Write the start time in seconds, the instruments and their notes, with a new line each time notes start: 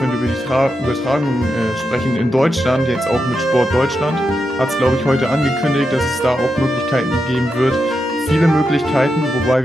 0.08 steel-string acoustic guitar D3 D4 F4 A4, accordion D5, bodhran
0.26 steel-string acoustic guitar A#3 D4 F4 A#4, accordion C5, bodhran
0.38 bodhran
0.46 accordion C5, bodhran
0.65 steel-string acoustic guitar A#3 D4 F4 A#4, accordion E5, bodhran
0.83 steel-string acoustic guitar A#3 D4 F4 A#4, accordion D5, bodhran
1.03 accordion C5
1.22 steel-string acoustic guitar F4 A#4, accordion A#4, bodhran
1.27 steel-string acoustic guitar D4
1.41 steel-string acoustic guitar C3 E3 A3 E4 G4 A4, accordion C5, bodhran
1.62 bodhran
1.80 steel-string acoustic guitar A3 E4 G4 A4, bodhran
1.98 steel-string acoustic guitar C3 E3 A3 E4 G4 A4, bodhran
2.19 bodhran
2.37 steel-string acoustic guitar A3 E4 G4 A4, bodhran
2.56 steel-string acoustic guitar C3 E3 G3 C4 G4, recorder C5, accordion C5, bodhran
2.67 bodhran
2.71 recorder D5
2.76 recorder C5, accordion C5, bodhran
2.94 steel-string acoustic guitar E3 G3 C4 G4, recorder E5, accordion E5, bodhran
3.13 steel-string acoustic guitar C3 E3 G3 C4 G4, recorder D5, accordion D5, bodhran
3.34 recorder C5, accordion C5, bodhran
3.52 steel-string acoustic guitar G3 C4 G4, bodhran
3.69 steel-string acoustic guitar G3 A#3 D4 G4, recorder A#4, accordion A#4, bodhran
3.92 recorder A4, accordion A4, bodhran
4.08 steel-string acoustic guitar G3 A#3 D4 G4, recorder G4, accordion G4, bodhran
4.27 steel-string acoustic guitar G3 A#3 D4 G4, recorder A#4, accordion A#4, bodhran
4.50 bodhran
4.67 steel-string acoustic guitar A#3 D4 G4, recorder D5, accordion D5, bodhran
4.84 steel-string acoustic guitar A2 A3 C4 F4 A4, recorder C5, accordion C5, bodhran
5.05 recorder F5, accordion F5, bodhran
5.23 steel-string acoustic guitar A3 C4 F4 A4, accordion E5, bodhran
5.41 steel-string acoustic guitar A2 A3 C4 F4 A4, recorder F5, accordion F5, bodhran
5.62 recorder D5, accordion D5, bodhran
5.79 steel-string acoustic guitar C4 F4 A4, accordion C5, bodhran
5.98 steel-string acoustic guitar A#3 D4 F4 A#4, accordion A#4, recorder A#4, bodhran
6.19 recorder A#4, accordion A#4, bodhran
6.36 steel-string acoustic guitar A#3 D4 F4 A#4, recorder C5, accordion C5, bodhran
6.54 steel-string acoustic guitar A#3 D4 F4 A#4, recorder D5, accordion D5, bodhran
6.78 bodhran
6.93 steel-string acoustic guitar D4 F4 A#4
7.10 steel-string acoustic guitar A#3 D4 F4 A#4, recorder A#4, accordion A#4, bodhran
7.25 bodhran
7.32 recorder A#4, accordion A#4, bodhran
7.46 steel-string acoustic guitar A#3, accordion E5
7.51 steel-string acoustic guitar D4 F4 A#4, recorder D5, bodhran
7.55 accordion D5
7.69 steel-string acoustic guitar A#3 D4 F4 A#4, recorder C5, accordion C5, bodhran
7.90 accordion A#4, recorder A#4, bodhran
8.09 steel-string acoustic guitar D4 F4 A#4, bodhran
8.26 steel-string acoustic guitar D2 A2 D3 D4 F4 A4, recorder A4, accordion A4, bodhran
8.46 recorder G4, accordion G4, bodhran
8.65 steel-string acoustic guitar D3 D4 F4 A4, recorder F4, accordion F4, bodhran
8.83 steel-string acoustic guitar D2 A2 D3 D4 F4 A4, recorder A4, accordion A4, bodhran
9.04 bodhran
9.22 steel-string acoustic guitar D3 D4 F4 A4, accordion D5, bodhran
9.39 steel-string acoustic guitar A#3 D4 F4 A#4, recorder C5, accordion C5, bodhran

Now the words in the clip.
wenn wir über die Tra Übertragung äh, sprechen, in Deutschland, jetzt auch mit Sport Deutschland, hat es, glaube ich, heute angekündigt, dass es da auch Möglichkeiten geben wird. Viele Möglichkeiten, wobei